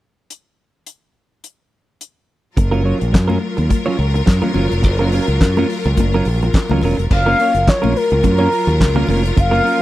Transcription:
0.30 closed hi-hat
0.86 closed hi-hat
1.44 closed hi-hat
2.01 closed hi-hat
2.55 F#1 F#3 F4 A#4, muted clean electric guitar stroke, kick, closed hi-hat, muted conga
2.71 F#3 C#4 F4 A#4, muted conga
2.84 F#3 C#4 F4 C#5
3.00 A#1, muted clean electric guitar stroke, closed hi-hat
3.13 F#2, muted clean electric guitar stroke, kick, snare, clap, closed hi-hat
3.28 F#3 C#4 F4 A#4, muted conga, high conga
3.40 muted clean electric guitar stroke
3.57 D#2, muted clean electric guitar stroke, closed hi-hat
3.69 muted clean electric guitar stroke, kick, closed hi-hat, high conga
3.86 F#3 C#4 F4 C#5, muted conga
3.99 C#2, muted clean electric guitar stroke
4.14 muted clean electric guitar stroke, closed hi-hat
4.26 F#2, muted clean electric guitar stroke, kick, snare, clap, closed hi-hat
4.42 F#3 C#4 F4 A#4, high conga, low conga
4.54 F#1 F#3 C#4 F4 A#4, low conga
4.69 F1, muted clean electric guitar stroke, closed hi-hat
4.81 F#1, muted clean electric guitar stroke, kick, closed hi-hat
4.99 F#3 C#4 F4 A#4, muted conga
5.12 F#3 C#4 F4 A#4, open hi-hat
5.28 C#2, closed hi-hat
5.41 F#2, muted clean electric guitar stroke, kick, snare, clap, closed hi-hat
5.57 F#3 C#4 F4 A#4, muted conga, high conga
5.69 muted clean electric guitar stroke, open hi-hat
5.84 C#2, muted clean electric guitar stroke, closed hi-hat
5.97 F#1, muted clean electric guitar stroke, kick, closed hi-hat, muted conga, high conga
6.14 F#3 C#4 F4 A#4, muted conga
6.25 A#1, muted clean electric guitar stroke, open hi-hat
6.42 muted clean electric guitar stroke, closed hi-hat
6.53 muted clean electric guitar stroke, kick, snare, clap, closed hi-hat, muted conga
6.69 C#2 F#3 C#4 F4 A#4, muted conga, high conga, low conga
6.81 E1 F#3 C#4 F4 A#4, open hi-hat, low conga
6.98 F1, muted clean electric guitar stroke, closed hi-hat
7.10 F#1 F#3 F4 A#4 F5, muted clean electric guitar stroke, kick, crash
7.26 A#3 C#4 F4 A#4
7.39 A#3 C#4 F4 C#5, open hi-hat
7.55 F#1, muted clean electric guitar stroke, closed hi-hat
7.67 C#5, muted clean electric guitar stroke, kick, snare, clap, closed hi-hat, muted conga
7.82 A#1 A#3 C#4 F4 A#4, muted conga, high conga
7.96 A#4, muted clean electric guitar stroke, open hi-hat
8.10 C#2, muted clean electric guitar stroke, closed hi-hat
8.23 F#2 A#4, muted clean electric guitar stroke, kick, closed hi-hat, muted conga, high conga
8.39 A#3 C#4 F4 C#5, muted conga
8.51 muted clean electric guitar stroke, open hi-hat
8.67 D#2, muted clean electric guitar stroke, closed hi-hat
8.80 C#2, muted clean electric guitar stroke, kick, snare, clap, closed hi-hat
8.95 A#3 C#4 F4 A#4, high conga, low conga
9.07 F1 A#3 C#4 F4 A#4, open hi-hat, low conga
9.25 muted clean electric guitar stroke, closed hi-hat
9.37 F#1 F5, muted clean electric guitar stroke, kick, closed hi-hat, muted conga
9.51 A#3 C#4 F4 A#4, muted conga
9.63 A#3 C#4 F4 A#4, open hi-hat

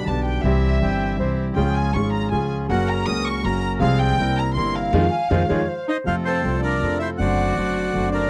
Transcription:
0.05 B1 B2 D3 G3 B3 D4 G4 A5
0.09 G4
0.24 G5
0.43 C2 C3 E3 G3 C4 E4 G4 E5
0.47 G4
0.80 G1 G2 E3 G3 C4 E4 G4 G5
1.17 C2 C3 E3 G3 C4 E4 G4 C5
1.21 G4
1.54 C#2 C#3 F3 G#3 C#4 F4 G#4 G5
1.59 G#4
1.75 G#5
1.93 G#1 G#2 F3 G#3 C#4 F4 G#4 C#6
1.97 G#4
2.13 A#5
2.31 C#2 C#3 F3 G#3 C#4 F4 G#4 G#5
2.68 F#1 F#2 C#3 F#3 A#3 C#4 F#4 A#4 F#5
2.88 A#5
3.05 C#2 C#3 F#3 A#3 C#4 F#4 A#4 D#6
3.10 F#4
3.25 C#6
3.42 F#1 F#2 C#3 F#3 A#3 C#4 F#4 A#4 A#5
3.46 F#4
3.79 C2 C3 F3 G#3 C4 F4 G#4 F5
3.83 F4
3.98 G5
4.17 C2 C3 G3 A#3 C4 E4 A#4
4.36 A#5
4.55 G1 G2 C3 G3 A#3 C4 E4 A#4 C6
4.59 E4
4.75 F5
4.93 F2 D#3 F3 G#3 D#4 F4 G#4
5.10 G#5
5.30 F2 D#3 F3 G#3 D#4 F4 G#4 C5
5.48 F2 D#3 F3 G#3 D#4 F4 G#4 C#5
5.68 C5
5.87 D#4 C5 D#5
6.04 F2 C3 F3 A3 C4 F4 A4 C5 F5
6.08 F4
6.25 C4 A4 C5
6.43 C2 C3 F3 A3 C4 F4 A4
6.62 D4 A#4 D5
6.79 F2 C3 F3 A3 C4 F4 A4
6.83 F4
6.99 E4 C5 E5
7.18 F#1 F#2 D3 F#3 A3 C4 D4 F#4 C5 D5 F#5
7.54 F#1 F#2 D3 F#3 A3 C4 D4 F#4 C5
7.58 F#4
7.93 F#1 F#2 D3 F#3 A3 C4 D4 F#4 C5
8.12 D4 A#4 D5

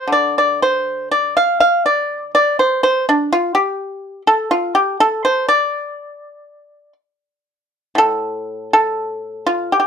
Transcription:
0.07 D3
0.12 D5
0.38 D5
0.62 C5
1.11 D5
1.37 F5
1.60 F5
1.86 D5
2.35 D5
2.59 C5
2.83 C5
3.09 D4
3.33 F4
3.55 G4
4.27 A4
4.51 F4
4.75 G4
5.00 A4
5.25 C5
5.49 D5
7.95 A2 A4
8.73 A4
9.47 F4
9.72 G4
9.80 G4

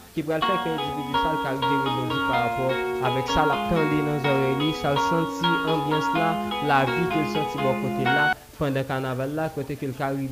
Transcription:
0.42 A#3 F#4
0.78 B3 G#4
1.14 C#4 A#4
1.62 C#4 A#4
1.86 D#4 G#4
2.10 C#4 A#4
2.33 A#3 F4
2.69 A#3 F#4
3.05 B3 G#4
3.28 C#4 A#4
3.53 G#3 F4
3.76 A#3 F#4
4.24 A#3 F#4
4.60 B3 G#4
4.96 C#4 A#4
5.44 C#4 A#4
5.68 B3 G#4
5.91 C#4 A#4
6.15 G#3 F4
6.51 B3 G#4
6.87 A#3 F#4
7.11 G#3 F4
7.35 B3 G#4
7.58 G#3 F4
8.06 A#3 F#4 F#5

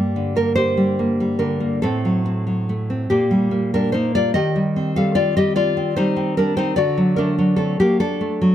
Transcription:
Already playing: G2 G3 A#3 G4
0.16 D3
0.36 A#3 D4 A#4
0.56 G4 C5
0.77 G3
0.99 A#3
1.20 G3
1.39 D3 D4 A#4
1.60 A#3
1.82 A2 C4 A4
2.05 F#3
2.26 C4
2.47 F#3
2.69 A3
2.90 C4
3.10 A#2 A#3 G4
3.31 G3
3.51 A#3
3.74 G3 D4 A#4
3.92 A#3 D#4 C5
4.15 G3 F4 D5
4.34 D#3 G4 D#5
4.56 G3
4.76 C4
4.96 G3 A4 F5
5.15 C4 F4 D5
5.37 G3 G4 D#5
5.56 F4 D5
5.77 C4
5.96 G3 D#4 C5
6.16 C4
6.37 G3 D4 A#4
6.57 C4 D#4 C5
6.76 D3 F#4 D5
6.97 F#3
7.16 A3 D4 A#4
7.38 F#3
7.56 A3 C4 A4
7.80 F#3 A#3 G4
8.00 D4 A4
8.21 A3
8.41 F#3

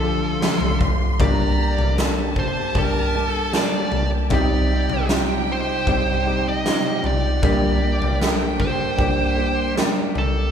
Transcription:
Already playing: D2 D3 F3 D4 F4 G4 A4 A5
0.00 F3 A3 D4 G4
0.40 F3 A3 D4 F4 G4 A4 C6, snare
0.60 floor tom
0.81 kick, floor tom
1.19 G1 G2 D3 G3 A#3 D4 G4 D5 A#5, kick, floor tom
1.58 G3 A#3 D4 G4
1.78 floor tom
1.96 G3 A#3 D4 A4 A5, snare
2.36 C5, kick
2.74 G3 A#3 D4 G4 A#4, kick, floor tom
3.14 G3 A#3 D4 G4
3.28 A4
3.53 G3 A#3 D4 G4 A4, snare
3.57 D5
3.92 floor tom
4.30 C2 C3 G3 C4 D#4 G4 D5 G5, kick, floor tom
4.70 C4 D#4 G4
4.90 floor tom
5.09 G3 C4 D#4 F4, snare
5.52 C5
5.87 G3 C4 D#4 G4, kick, floor tom
6.26 G3 C4 D#4 G4
6.48 D#5
6.64 G3 C4 D#4 F4 G4, snare
7.04 D5, floor tom
7.36 F#5
7.41 A#1 A#2 D3 G3 A#3 D4 G4 G5, kick, floor tom
7.81 G3 A#3 D4 G4
8.02 floor tom
8.20 G3 A#3 D4 A4, snare
8.60 C5, kick
8.97 G3 A#3 D4 G4, kick, floor tom
9.35 G3 A#3 D4 G4
9.75 G3 A#3 D4 G4, snare
10.15 A4, floor tom

